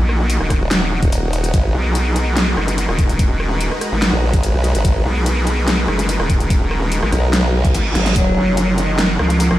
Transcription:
0.00 0.39 A#1 loud
0.00 1.50 A#3 medium
0.00 8.12 D#4 medium
0.00 8.12 F#4 medium
0.09 cross-stick medium
0.30 closed hi-hat medium
0.40 0.59 D#1 loud
0.40 cross-stick medium
0.50 kick medium
0.50 cross-stick medium
0.50 closed hi-hat medium
0.61 0.69 D#1 loud
0.71 1.01 D#1 loud
0.71 snare loud
0.71 closed hi-hat medium
1.03 1.52 D#1 loud
1.03 kick loud
1.03 closed hi-hat medium
1.12 closed hi-hat medium
1.33 closed hi-hat medium
1.44 closed hi-hat medium
1.54 1.73 G#1 medium
1.54 8.12 G#3 medium
1.54 9.59 A#4 medium
1.54 8.12 B4 medium
1.54 kick loud
1.54 closed hi-hat medium
1.74 2.56 B1 loud
1.95 closed hi-hat medium
2.16 closed hi-hat soft
2.37 snare loud
2.37 closed hi-hat medium
2.57 2.87 F#1 loud
2.57 cross-stick medium
2.68 closed hi-hat soft
2.78 closed hi-hat medium
2.89 3.70 D#1 loud
2.89 cross-stick medium
2.99 kick loud
2.99 closed hi-hat soft
3.09 closed hi-hat medium
3.19 kick loud
3.19 closed hi-hat medium
3.40 cross-stick medium
3.61 closed hi-hat medium
3.71 cross-stick medium
3.81 cross-stick medium
3.81 closed hi-hat medium
3.92 4.11 G#1 loud
4.02 snare loud
4.02 closed hi-hat medium
4.13 4.32 A#1 loud
4.33 4.53 G#1 loud
4.33 kick loud
4.33 closed hi-hat medium
4.43 closed hi-hat medium
4.54 4.73 B1 loud
4.64 closed hi-hat soft
4.75 4.83 G#1 loud
4.75 closed hi-hat soft
4.85 5.04 G#1 loud
4.85 kick loud
4.85 closed hi-hat medium
5.05 5.87 B1 loud
5.26 closed hi-hat medium
5.47 closed hi-hat medium
5.68 snare loud
5.68 closed hi-hat medium
5.88 6.18 F#1 loud
5.88 cross-stick medium
5.99 closed hi-hat medium
6.09 closed hi-hat medium
6.20 7.01 D#1 loud
6.20 cross-stick medium
6.30 kick loud
6.30 closed hi-hat medium
6.40 closed hi-hat medium
6.50 kick loud
6.50 closed hi-hat medium
6.71 cross-stick medium
6.92 closed hi-hat medium
7.03 7.11 G#1 loud
7.03 cross-stick medium
7.12 7.73 B1 loud
7.12 cross-stick medium
7.12 closed hi-hat medium
7.33 snare loud
7.33 closed hi-hat medium
7.33 reverse cymbal medium
7.65 kick loud
7.65 closed hi-hat medium
7.74 7.94 G#1 loud
7.74 closed hi-hat medium
7.95 8.14 G#1 medium
7.95 snare medium
7.95 closed hi-hat medium
8.06 snare medium
8.06 closed hi-hat medium
8.16 8.35 D#1 medium
8.16 8.70 F#3 loud
8.16 9.59 D#4 medium
8.16 9.59 F#5 medium
8.16 kick loud
8.16 closed hi-hat medium
8.37 9.18 F#1 loud
8.57 closed hi-hat medium
8.78 8.99 D#3 medium
8.78 closed hi-hat medium
8.99 snare loud
8.99 closed hi-hat medium
9.19 9.49 C#2 loud
9.19 9.59 F3 loud
9.19 cross-stick medium
9.30 closed hi-hat medium
9.40 closed hi-hat medium
9.51 9.59 A#1 loud
9.51 cross-stick medium

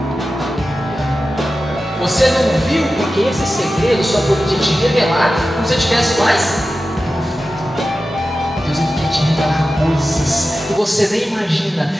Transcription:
0.00 0.11 C#2 medium
0.00 0.14 E2 medium
0.00 0.14 C#3 medium
0.00 0.54 B3 medium
0.00 0.53 E4 loud
0.17 0.51 B1 medium
0.17 0.54 E2 medium
0.17 0.54 C#3 medium
0.17 snare medium
0.39 snare medium
0.58 0.91 A1 medium
0.58 0.94 A2 medium
0.58 0.94 E3 medium
0.58 kick loud
0.58 open hi-hat medium
0.97 1.31 C#2 medium
0.97 1.35 A2 medium
0.97 1.35 E3 medium
0.97 open hi-hat medium
1.37 1.71 D2 medium
1.37 1.74 A2 medium
1.37 1.74 F#3 medium
1.37 1.75 C#5 medium
1.37 1.76 E5 medium
1.37 snare loud
1.37 open hi-hat medium
1.76 2.10 A1 medium
1.76 2.14 A2 medium
1.76 2.14 F#3 medium
1.76 2.15 C#5 medium
1.76 2.16 E5 medium
1.76 open hi-hat soft
2.17 2.51 E2 medium
2.17 2.54 A2 medium
2.17 2.54 E3 medium
2.17 2.94 C#5 medium
2.17 2.95 E5 medium
2.17 kick medium
2.17 open hi-hat medium
2.57 2.91 E2 medium
2.57 2.94 A2 medium
2.57 2.94 E3 medium
2.57 kick medium
2.57 open hi-hat medium
2.96 3.30 F#2 medium
2.96 3.33 A2 medium
2.96 3.33 F#3 medium
2.96 3.34 G4 medium
2.96 3.38 B4 medium
2.96 snare loud
2.96 open hi-hat medium
3.36 3.71 G2 medium
3.36 3.74 A2 medium
3.36 3.74 F#3 medium
3.36 3.56 E4 medium
3.36 3.55 G4 medium
3.36 kick medium
3.36 open hi-hat medium
3.57 4.53 E4 medium
3.57 4.54 G4 loud
3.76 4.11 A1 medium
3.76 4.13 A2 medium
3.76 4.14 E3 medium
3.76 kick loud
3.76 open hi-hat medium
4.16 4.50 C#2 medium
4.16 4.54 A2 medium
4.16 4.54 E3 medium
4.16 open hi-hat medium
4.55 4.90 D2 medium
4.55 4.94 A2 medium
4.55 4.94 F#3 medium
4.55 6.93 E4 medium
4.55 6.92 A4 loud
4.59 snare loud
4.59 open hi-hat medium
4.97 5.30 A1 medium
4.97 5.34 A2 medium
4.97 5.34 F#3 medium
4.97 open hi-hat soft
5.37 5.71 E2 medium
5.37 5.74 A2 medium
5.37 5.74 E3 medium
5.37 kick medium
5.37 open hi-hat medium
5.77 6.11 E2 medium
5.77 6.13 A2 medium
5.77 6.14 E3 medium
5.77 kick medium
5.77 open hi-hat medium
6.17 6.51 F#2 medium
6.17 6.53 A2 medium
6.17 6.54 F#3 medium
6.17 snare loud
6.17 open hi-hat medium
6.57 6.91 F#1 medium
6.57 6.94 A2 medium
6.57 6.94 F#3 medium
6.57 kick medium
6.57 open hi-hat soft
6.97 7.31 E1 medium
6.97 7.34 E2 medium
6.97 7.34 B2 medium
6.97 kick loud
6.97 open hi-hat medium
7.36 7.70 G#1 medium
7.36 7.74 E2 medium
7.36 7.74 B2 medium
7.36 open hi-hat medium
7.75 8.10 A1 medium
7.75 8.13 E2 medium
7.75 8.13 C#3 medium
7.75 7.96 D5 loud
7.75 7.96 G5 loud
7.75 snare loud
7.75 open hi-hat medium
7.95 8.16 B4 medium
7.95 8.15 D5 loud
8.14 8.50 E1 medium
8.14 8.53 E2 medium
8.14 8.36 D5 medium
8.14 8.35 G5 medium
8.14 open hi-hat medium
8.18 8.54 C#3 medium
8.36 8.56 D5 medium
8.36 8.56 G5 medium
8.36 snare soft
8.56 8.90 B1 medium
8.56 8.93 E2 medium
8.56 8.93 B2 medium
8.56 8.77 B4 medium
8.56 8.77 D5 medium
8.56 kick medium
8.56 open hi-hat medium
8.77 8.96 D5 medium
8.77 8.96 G5 medium
8.96 9.30 B1 medium
8.96 9.33 E2 medium
8.96 9.33 B2 medium
8.96 9.16 D5 medium
8.96 9.17 G5 loud
8.96 kick medium
8.96 open hi-hat medium
9.16 9.35 B4 medium
9.16 9.37 D5 medium
9.36 9.69 C#2 medium
9.36 9.73 E2 medium
9.36 9.73 C#3 medium
9.36 9.75 D5 medium
9.36 9.76 G5 medium
9.36 snare loud
9.36 open hi-hat medium
9.75 10.10 D2 medium
9.75 10.12 E2 medium
9.75 10.13 C#3 medium
9.75 10.77 B4 medium
9.75 10.77 E5 medium
9.75 kick medium
9.75 open hi-hat medium
10.16 10.49 E1 medium
10.16 10.52 E2 medium
10.16 10.52 B2 medium
10.16 kick loud
10.16 open hi-hat medium
10.55 10.77 G#1 medium
10.55 10.77 E2 medium
10.55 10.77 B2 medium
10.55 open hi-hat medium

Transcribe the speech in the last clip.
Aleluia. Você não viu, porque esse segredo só poderia te revelar quando você tivesse mais profundo. Deus ele quer te revelar coisas que você nem imagina.